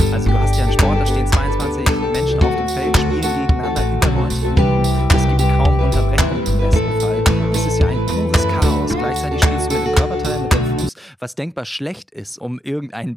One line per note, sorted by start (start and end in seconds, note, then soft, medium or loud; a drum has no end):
0.00 0.24 G1 medium
0.00 0.41 G3 medium
0.00 0.41 B3 medium
0.00 0.41 D4 medium
0.00 0.40 G4 medium
0.00 0.38 A4 medium
0.26 0.76 G1 loud
0.26 0.81 G4 loud
0.40 0.68 D4 soft
0.40 0.67 G4 soft
0.40 0.66 A4 soft
0.53 tambourine medium
0.67 0.79 D4 soft
0.67 0.79 G4 medium
0.67 0.80 A4 medium
0.79 1.57 G1 medium
0.79 0.94 G3 medium
0.79 0.95 B3 medium
0.79 0.95 D4 medium
0.79 0.94 G4 medium
0.79 1.35 G4 medium
0.79 0.92 A4 medium
0.79 kick loud
0.79 clap loud
0.93 1.07 D4 soft
0.93 1.07 G4 medium
0.93 1.06 A4 medium
1.06 1.48 B3 medium
1.06 1.49 D4 medium
1.06 1.48 G4 medium
1.06 1.47 A4 medium
1.06 tambourine medium
1.33 1.88 B4 medium
1.33 kick loud
1.33 clap medium
1.48 1.60 D4 soft
1.48 1.61 G4 soft
1.48 1.60 A4 medium
1.60 1.87 D2 medium
1.60 1.86 B3 medium
1.60 1.86 D4 medium
1.60 1.87 G4 medium
1.60 1.87 A4 medium
1.60 tambourine medium
1.86 2.12 B1 medium
1.86 2.02 G3 medium
1.86 2.02 B3 medium
1.86 2.02 D4 medium
1.86 2.01 G4 medium
1.86 1.99 A4 medium
1.86 2.27 A4 loud
1.86 kick loud
1.86 clap loud
2.01 2.30 D4 soft
2.01 2.28 G4 soft
2.01 2.27 A4 medium
2.14 2.42 C2 medium
2.14 tambourine medium
2.28 2.41 D4 soft
2.28 2.42 G4 soft
2.28 2.41 A4 medium
2.40 2.91 D2 loud
2.40 2.56 D3 medium
2.40 2.56 F#3 medium
2.40 2.56 A3 medium
2.40 2.56 C4 medium
2.40 2.55 F#4 medium
2.40 2.95 F#4 loud
2.40 2.54 A4 medium
2.40 kick loud
2.55 2.84 A3 soft
2.55 2.83 C4 soft
2.55 2.82 F#4 soft
2.55 2.81 A4 medium
2.68 tambourine medium
2.82 2.94 A3 soft
2.82 2.94 C4 medium
2.82 2.94 F#4 medium
2.82 2.94 A4 medium
2.94 3.72 D2 loud
2.94 3.09 D3 medium
2.94 3.10 F#3 medium
2.94 3.10 A3 medium
2.94 3.10 C4 medium
2.94 3.09 F#4 medium
2.94 3.22 F#4 medium
2.94 3.08 A4 medium
2.94 kick loud
2.94 clap loud
3.09 3.20 A3 soft
3.09 3.22 C4 soft
3.09 3.22 F#4 soft
3.09 3.22 A4 soft
3.22 3.64 A3 medium
3.22 3.64 C4 medium
3.22 4.27 F#4 medium
3.22 3.63 F#4 medium
3.22 3.62 A4 medium
3.22 tambourine medium
3.49 kick loud
3.63 3.74 A3 medium
3.63 3.75 C4 soft
3.63 3.76 F#4 soft
3.63 3.76 A4 medium
3.75 4.01 A1 loud
3.75 4.02 A3 medium
3.75 4.02 C4 medium
3.75 4.02 F#4 medium
3.75 4.03 A4 medium
3.75 tambourine medium
4.02 4.28 B1 medium
4.02 4.17 D3 medium
4.02 4.18 F#3 medium
4.02 4.18 A3 medium
4.02 4.17 C4 medium
4.02 4.16 F#4 loud
4.02 4.15 A4 loud
4.02 kick loud
4.02 clap loud
4.16 4.44 A3 medium
4.16 4.43 C4 medium
4.16 4.43 F#4 medium
4.16 4.42 A4 medium
4.30 4.55 B1 medium
4.30 tambourine medium
4.43 4.56 A3 medium
4.43 4.56 C4 soft
4.43 4.57 F#4 soft
4.43 4.56 A4 medium
4.56 5.07 C2 loud
4.56 4.98 C3 medium
4.56 4.99 E3 medium
4.56 4.99 G3 medium
4.56 4.99 C4 medium
4.56 4.97 E4 medium
4.56 5.13 G4 loud
4.56 4.96 B4 medium
4.56 kick loud
4.84 tambourine medium
4.98 5.09 G3 soft
4.98 5.10 C4 medium
4.98 5.10 E4 medium
4.98 5.10 B4 medium
5.10 5.88 C2 loud
5.10 5.25 C3 medium
5.10 5.25 E3 medium
5.10 5.26 G3 medium
5.10 5.25 C4 medium
5.10 5.24 E4 medium
5.10 5.38 G4 loud
5.10 5.24 B4 medium
5.10 kick loud
5.10 clap loud
5.25 5.37 G3 soft
5.25 5.37 C4 soft
5.25 5.38 E4 medium
5.25 5.37 B4 medium
5.38 5.80 G3 medium
5.38 5.80 C4 medium
5.38 5.79 E4 medium
5.38 6.43 G4 loud
5.38 5.78 B4 medium
5.38 tambourine medium
5.65 kick loud
5.79 5.90 G3 medium
5.79 5.91 C4 medium
5.79 5.92 E4 medium
5.79 5.92 B4 medium
5.91 6.17 G1 loud
5.91 6.17 G3 medium
5.91 6.18 C4 medium
5.91 6.18 E4 medium
5.91 6.18 B4 medium
5.91 tambourine medium
6.18 6.44 D2 medium
6.18 6.33 C3 medium
6.18 6.34 E3 loud
6.18 6.34 G3 medium
6.18 6.33 C4 loud
6.18 6.33 E4 loud
6.18 6.31 B4 loud
6.18 kick loud
6.18 clap loud
6.33 6.61 G3 soft
6.33 6.60 C4 medium
6.33 6.59 E4 medium
6.33 6.58 B4 medium
6.46 6.71 G1 medium
6.46 tambourine medium
6.59 6.73 G3 soft
6.59 6.72 C4 medium
6.59 6.72 E4 medium
6.59 6.72 B4 medium
6.72 7.23 A1 medium
6.72 6.87 A2 medium
6.72 6.88 E3 medium
6.72 6.88 A3 medium
6.72 6.88 C4 medium
6.72 6.87 E4 medium
6.72 7.27 A4 loud
6.72 6.86 B4 medium
6.72 kick loud
6.88 7.15 A3 soft
6.88 7.14 C4 soft
6.88 7.14 E4 medium
6.88 7.12 B4 soft
7.00 tambourine medium
7.14 7.26 A3 medium
7.14 7.26 C4 medium
7.14 7.27 E4 medium
7.14 7.26 B4 medium
7.26 8.04 A1 loud
7.26 7.41 A2 medium
7.26 7.42 E3 medium
7.26 7.41 A3 medium
7.26 7.41 C4 medium
7.26 7.40 E4 medium
7.26 7.54 A4 loud
7.26 7.39 B4 medium
7.26 kick loud
7.26 clap loud
7.40 7.51 A3 soft
7.40 7.52 C4 soft
7.40 7.53 E4 medium
7.40 7.53 B4 medium
7.52 7.95 A3 medium
7.52 7.95 C4 medium
7.52 7.94 E4 medium
7.52 7.82 A4 loud
7.52 7.93 B4 medium
7.52 tambourine medium
7.81 8.32 B4 medium
7.81 kick loud
7.94 8.06 A3 medium
7.94 8.06 C4 medium
7.94 8.07 E4 medium
7.94 8.07 B4 medium
8.07 8.35 E2 loud
8.07 8.34 A3 medium
8.07 8.35 C4 medium
8.07 8.35 E4 medium
8.07 8.35 B4 medium
8.07 tambourine medium
8.34 8.60 F#2 medium
8.34 8.50 A2 medium
8.34 8.50 E3 medium
8.34 8.50 A3 medium
8.34 8.50 C4 medium
8.34 8.50 E4 medium
8.34 8.62 B4 loud
8.34 8.49 B4 medium
8.34 kick loud
8.34 clap loud
8.50 8.61 A3 soft
8.50 8.63 C4 medium
8.50 8.63 E4 medium
8.50 8.62 B4 medium
8.62 8.87 D2 loud
8.62 9.04 D3 medium
8.62 9.04 A3 medium
8.62 9.04 D4 medium
8.62 9.04 F#4 medium
8.62 9.02 A4 medium
8.62 8.89 B4 loud
8.62 kick loud
8.62 tambourine medium
8.90 9.40 D2 loud
8.90 9.43 F#4 medium
9.04 9.32 D4 soft
9.04 9.31 F#4 soft
9.04 9.30 A4 medium
9.16 tambourine medium
9.31 9.43 D4 medium
9.31 9.43 F#4 medium
9.31 9.43 A4 medium
9.43 10.26 D2 medium
9.43 9.58 D3 medium
9.43 9.58 A3 medium
9.43 9.58 D4 medium
9.43 9.57 F#4 medium
9.43 9.70 F#4 medium
9.43 9.56 A4 medium
9.43 kick loud
9.43 clap loud
9.57 9.70 D4 soft
9.57 9.71 F#4 soft
9.57 9.70 A4 soft
9.70 10.12 A3 medium
9.70 10.13 D4 medium
9.70 10.12 F#4 medium
9.70 9.86 A4 medium
9.70 10.11 A4 medium
9.70 tambourine medium
9.86 10.79 F#4 medium
9.97 kick loud
9.97 clap loud
10.12 10.24 D4 soft
10.12 10.24 F#4 medium
10.12 10.24 A4 medium
10.24 10.50 A1 medium
10.24 10.50 A3 medium
10.24 10.51 D4 medium
10.24 10.51 F#4 medium
10.24 10.52 A4 medium
10.24 tambourine medium
10.51 10.77 B1 medium
10.51 10.89 D3 medium
10.51 10.89 A3 medium
10.51 10.89 D4 medium
10.51 10.89 F#4 loud
10.51 10.89 A4 loud
10.51 kick loud
10.51 clap loud
10.79 10.89 C2 medium
10.79 tambourine medium